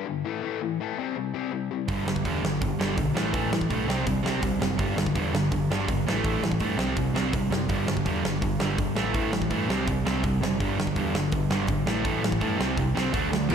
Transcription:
0.06 G2 D3
0.25 A2 E3 A3
0.43 A2 E3 A3
0.61 A2 E3
0.80 A2 E3 A3
0.98 C3 G3 C4
1.16 C3 G3
1.34 C3 G3 C4
1.52 C3 G3
1.71 C3 G3
1.88 G1 G2 D3 G3, kick, open hi-hat
2.05 G1 G2 D3, snare
2.16 kick
2.24 E2 G2 D3 G3, kick, open hi-hat
2.42 G1 G2 D3, snare
2.62 G1 G2 D3, kick, open hi-hat
2.78 G1 G2 D3 G3, snare
2.97 B1 G2 D3, kick, open hi-hat
3.14 A1 A2 E3 A3, snare
3.34 A1 A2 E3 A3, kick, open hi-hat
3.51 A1 A2 E3, snare
3.61 kick
3.70 B1 A2 E3 A3, kick, open hi-hat
3.88 C2 C3 G3 C4, snare
4.06 C2 C3 G3, kick, open hi-hat
4.24 C2 C3 G3 C4, snare
4.42 C2 C3 G3, kick, open hi-hat
4.60 F#1 C3 G3, snare
4.79 G1 G2 D3 G3, kick, open hi-hat
4.96 G1 G2 D3, snare
5.06 kick
5.15 E2 G2 D3 G3, kick, open hi-hat
5.33 G1 G2 D3, snare
5.51 G1 G2 D3, kick, open hi-hat
5.69 G1 G2 D3 G3, snare
5.88 G#1 G2 D3, kick, open hi-hat
6.05 A1 A2 E3 A3, snare
6.24 A1 A2 E3 A3, kick, open hi-hat
6.42 A1 A2 E3, snare
6.52 kick
6.60 G2 A2 E3 A3, kick, open hi-hat
6.77 C2 C3 G3 C4, snare
6.96 C2 C3 G3, kick, open hi-hat
7.14 C2 C3 G3 C4, snare
7.32 C2 C3 G3, kick, open hi-hat
7.51 F#1 C3 G3, snare
7.69 G1 G2 D3 G3, kick, open hi-hat
7.87 G1 G2 D3, snare
7.97 kick
8.05 E2 G2 D3 G3, kick, open hi-hat
8.24 G1 G2 D3, snare
8.42 G1 G2 D3, kick, open hi-hat
8.60 G1 G2 D3 G3, snare
8.77 G1 G2 D3, kick, open hi-hat
8.95 A1 A2 E3 A3, snare
9.14 A1 A2 E3 A3, kick, open hi-hat
9.32 A1 A2 E3, snare
9.42 kick
9.49 G2 A2 E3 A3, kick, open hi-hat
9.68 C2 C3 G3 C4, snare
9.87 C2 C3 G3, kick, open hi-hat
10.05 C2 C3 G3 C4, snare
10.23 C2 C3 G3, kick, open hi-hat
10.41 F#1 C3 G3, snare
10.60 G1 G2 D3 G3, kick, open hi-hat
10.78 G1 G2 D3, snare
10.87 kick
10.96 E2 G2 D3 G3, kick, open hi-hat
11.14 G1 G2 D3, snare
11.32 G1 G2 D3, kick, open hi-hat
11.50 G1 G2 D3 G3, snare
11.67 G#1 G2 D3, kick, open hi-hat
11.86 A1 A2 E3 A3, snare
12.05 A1 A2 E3 A3, kick, open hi-hat
12.22 A1 A2 E3, snare
12.32 kick
12.41 G2 A2 E3 A3, kick, open hi-hat
12.59 C2 C3 G3 C4, snare
12.77 C2 C3 G3, kick, open hi-hat
12.95 C2 C3 G3 C4, snare
13.13 D2 D3 A3 D4, kick, open hi-hat
13.31 D2 D3 A3, snare
13.49 E1 E2 B2 E3, kick, crash

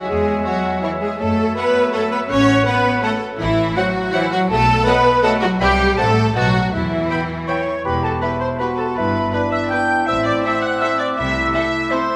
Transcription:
Already playing: G#3 C#5 E5
0.08 E2 G#3 G#4 G#5
0.46 F#3 F#4 C#5 F#5
0.82 E3 E4 C#5 E5
1.01 G#3 G#4 G#5
1.19 F#2 F#3 A3 A4 C#5 E5 A5
1.55 B3 B4 C#5 E5 F#5 B5
1.93 A3 A4 C#5 E5 F#5 A5
2.10 B3 B4 B5
2.28 A1 C#4 C#5 F#5 C#6
2.65 B3 B4 C#5 F#5 B5
3.02 A3 A4 C#5 F#5 A5
3.39 A1 E3 E4 E5
3.77 F#3 F#4 C5 F#5
4.13 E3 F#3 E4 C5 E5 F#5
4.31 F#3 F#4 F#5
4.49 B1 A3 A4 A5
4.86 F#3 B3 B4 D#5 F#5 B5
5.23 F#3 A3 A4 D#5 F#5 A5
5.41 F#3 F#4 F#5
5.60 C2 G3 G4 C5 E5 G5 B5
5.97 A1 A3 C4 A4 C5 F#5 A5
6.34 B1 F#3 B3 F#4 D#5 F#5 A5
6.72 E2 E3 E4 E5
7.10 B3 E5 G5 B5
7.47 B3 C#5 E5 G5 B5 C#6
7.85 E1 E2 B3 G4 B4 B5
8.04 A4 A5
8.21 B3 E4 G4 B4 B5
8.40 C5 C6
8.59 B3 F#4 G4 B4 B5
8.77 A4 A5
8.96 G1 G2 E4 B4 B5
9.32 B3 D4 E4 B4 B5
9.52 E5 E6
9.64 A6
9.70 B3 E4 B4 G5 G6
10.07 A1 A2 C4 E5 E6
10.26 D5 D6
10.43 C4 E4 A4 E5 E6
10.61 F#5 F#6
10.80 C4 E4 A4 E5 E6
10.98 D5 D6
11.17 C2 C3 A3 E4 E5 E6
11.53 C4 E4 A4 E5 E6
11.90 C4 E4 A4 C5 C6

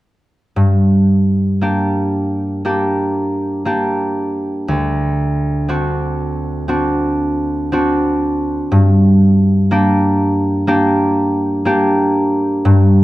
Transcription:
0.56 G2
1.61 A#3 D4 G4
2.65 A#3 D4 G4
3.65 A#3 D4 G4
4.68 D2
5.69 C4 D4 F#4
6.68 C4 D4 F#4
7.72 C4 D4 F#4
8.72 G2
9.71 A#3 D4 G4
10.67 A#3 D4 G4
11.65 A#3 D4 G4
12.65 G2

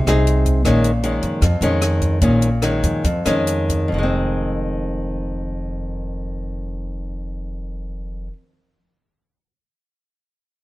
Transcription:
Already playing: C3
0.07 C2 C4 D#4 G#4, cross-stick, closed hi-hat
0.27 closed hi-hat
0.46 kick, closed hi-hat
0.65 A#1 A#2 D#3 G#3 C#4, kick, cross-stick, closed hi-hat
0.84 closed hi-hat
1.03 D#3 G#3 C#4, closed hi-hat
1.22 F2, closed hi-hat
1.42 F2, kick, cross-stick, closed hi-hat
1.61 F2 D#3 G#3 C#4, closed hi-hat
1.82 cross-stick, closed hi-hat
2.02 kick, closed hi-hat
2.21 A#1 A#2 D#3 G#3 C#4, kick, closed hi-hat
2.42 closed hi-hat
2.62 D#3 G#3 C#4, cross-stick, closed hi-hat
2.83 F2, kick, closed hi-hat
3.04 F2, kick, closed hi-hat
3.26 F2 D#3 G#3 C#4, cross-stick, closed hi-hat
3.47 closed hi-hat
3.70 kick, closed hi-hat
3.88 F1 F2
3.94 D#3
3.98 G#3
4.03 C4

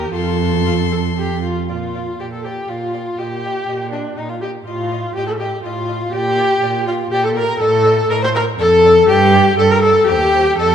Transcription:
Already playing: D#2 G4 A#4
0.12 F2 F4 A4 C6
0.66 F4
0.92 A4
1.18 G4
1.43 F4
1.69 A#2 F4 D5
1.95 D5
2.20 A#2 G4 D5
2.33 A4
2.45 G4 D5
2.69 A#2 F4 D5
2.94 D5
3.18 A#2 G4 D#5
3.45 D#5
3.68 A#2 D#5
3.92 D4 D#5
4.17 A#2 D#4 D#5
4.29 F4
4.41 G4 D#5
4.66 A2 F4 D#5
4.92 D#5
5.15 A2 G4 D#5
5.26 A4
5.39 G4 D#5
5.64 A2 F4 D#5
5.89 D#5
6.13 A#2 G4 D5
6.38 D5
6.61 A#2 D5
6.86 F4 D5
7.11 A#2 G4 D5
7.24 A4
7.36 A#4 D5
7.60 A2 A4 D#5
7.85 D#5
8.09 A2 A#4 D#5
8.22 C5
8.34 A#4 D#5
8.59 F2 A4 D5
8.85 D5
9.08 G2 G4 D5
9.35 D5
9.58 G2 A4 D5
9.71 A#4
9.83 A4 D5
10.07 D#2 G4 C5
10.34 C5
10.58 F2 A4 D#5

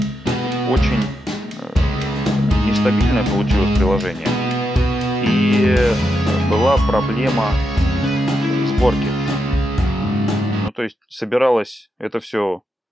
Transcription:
0.02 ride, tambourine
0.26 B2 B3 F#4 B4, snare, ride, tambourine
0.52 ride, tambourine
0.76 C#2 C#3 G#3 C#4, kick, ride
0.89 snare
1.01 snare, ride, tambourine
1.26 snare, ride, tambourine
1.51 ride, tambourine
1.76 C#2 C#3 G#3 C#4, kick, ride, tambourine
2.00 ride, tambourine
2.14 snare
2.25 C#2 C#3 G#3, snare, ride, tambourine
2.51 G#2 G#3 D#4 G#4, kick, ride, tambourine
2.76 ride
3.00 B2 B3 F#4 B4, kick, ride, tambourine
3.26 C#2 C#3 G#3, snare, ride, tambourine
3.50 G#2 G#3 D#4 G#4, kick, ride, tambourine
3.75 C#2 C#3 G#3, kick, ride, tambourine
4.00 ride, tambourine
4.13 snare
4.25 B2 B3 F#4 B4, snare, ride, tambourine
4.51 ride, tambourine
4.76 B2 B3 F#4 B4, kick, ride
5.00 ride, tambourine
5.26 G#2 G#3 D#4 G#4, high tom, tambourine
5.50 snare, tambourine
5.64 floor tom
5.76 C#2 C#3 G#3 C#4 G#4, kick, crash
5.90 B4
6.02 F2
6.16 C#5
6.26 E5, snare, closed hi-hat
6.40 G#5
6.51 C#3 G#3 C#4 B5
6.77 C#2 C#6, kick, closed hi-hat
7.00 G#3 C#4
7.04 C#3
7.27 C#3 G#3 C#4 C#5, snare, closed hi-hat
7.52 C#5, kick
7.77 F2 C#3 G#3 C#4, kick, closed hi-hat
8.03 C#3 B4
8.16 G#4
8.27 snare, closed hi-hat
8.42 E4
8.52 C#3 G#3 C#4
8.78 C#2 F4, kick, closed hi-hat
8.91 snare
9.02 C#3 G#3 C#4, snare
9.27 C#3 G#3 C#4, snare, closed hi-hat
9.53 kick
9.77 F#2 C#3 F#3, kick, closed hi-hat
10.04 G#2
10.28 snare, closed hi-hat
10.52 F#2 C#3 F#3

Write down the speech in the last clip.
Очень э, нестабильное получилось приложение. И была проблема сборки. Ну, то есть собиралось это все